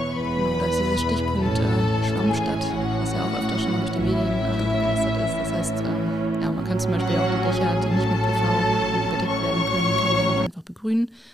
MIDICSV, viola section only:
0, 0, Header, 1, 2, 480
1, 0, Start_track
1, 0, Tempo, 853485
1, 801, Time_signature, 12, 3, 24, 8
1, 3679, Tempo, 907716
1, 5119, Tempo, 941915
1, 5731, End_track
2, 0, Start_track
2, 0, Title_t, "Viola section"
2, 0, Program_c, 0, 48
2, 0, Note_on_c, 0, 52, 59
2, 0, Note_on_c, 0, 59, 62
2, 303, Note_off_c, 0, 59, 0
2, 305, Note_off_c, 0, 52, 0
2, 314, Note_on_c, 0, 52, 71
2, 315, Note_on_c, 0, 59, 63
2, 789, Note_off_c, 0, 52, 0
2, 790, Note_off_c, 0, 59, 0
2, 795, Note_on_c, 0, 52, 67
2, 798, Note_on_c, 0, 61, 67
2, 1036, Note_off_c, 0, 52, 0
2, 1036, Note_off_c, 0, 61, 0
2, 1043, Note_on_c, 0, 61, 70
2, 1044, Note_on_c, 0, 52, 70
2, 1748, Note_off_c, 0, 61, 0
2, 1749, Note_off_c, 0, 52, 0
2, 1760, Note_on_c, 0, 52, 70
2, 1762, Note_on_c, 0, 61, 72
2, 2463, Note_off_c, 0, 52, 0
2, 2464, Note_off_c, 0, 61, 0
2, 2479, Note_on_c, 0, 52, 72
2, 2479, Note_on_c, 0, 61, 73
2, 3183, Note_off_c, 0, 52, 0
2, 3183, Note_off_c, 0, 61, 0
2, 3202, Note_on_c, 0, 52, 84
2, 3203, Note_on_c, 0, 61, 84
2, 3671, Note_off_c, 0, 52, 0
2, 3671, Note_off_c, 0, 61, 0
2, 3683, Note_on_c, 0, 54, 97
2, 3685, Note_on_c, 0, 61, 97
2, 4380, Note_off_c, 0, 54, 0
2, 4381, Note_off_c, 0, 61, 0
2, 4406, Note_on_c, 0, 54, 85
2, 4409, Note_on_c, 0, 61, 78
2, 5107, Note_off_c, 0, 54, 0
2, 5109, Note_off_c, 0, 61, 0
2, 5120, Note_on_c, 0, 61, 81
2, 5123, Note_on_c, 0, 54, 88
2, 5731, Note_off_c, 0, 54, 0
2, 5731, Note_off_c, 0, 61, 0
2, 5731, End_track
0, 0, End_of_file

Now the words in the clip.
Genau, da ist dieses Stichpunkt äh, Schwammstadt, was ja auch öfter schon mal durch die Medien äh, gegeistert ist. Das heißt, ähm, ja, man kann zum Beispiel auch die Dächer, die nicht mit PV irgendwie bedeckt werden können, kann man dann einfach begrünen.